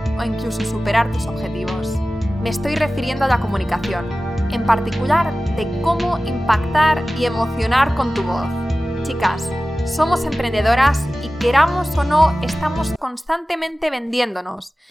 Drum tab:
RD |--------|--------|--------|--------|
HH |x-x-x-x-|x-x-x-x-|x-x-x-x-|x-x-x-x-|
TB |--------|--------|--------|--------|
SD |--o---o-|--o---o-|--o---o-|--o---o-|
BD |o---o--o|o---oo--|o---o---|o---oo--|

RD |--------|xxxxxxxx|
HH |x-x-x-x-|--------|
TB |--------|--x---x-|
SD |--o---o-|--o---o-|
BD |o---o--o|o---oo--|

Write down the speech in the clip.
o incluso superar tus objetivos. Me estoy refiriendo a la comunicación, en particular de cómo impactar y emocionar con tu voz. Chicas, somos emprendedoras y queramos o no, estamos constantemente vendiéndonos.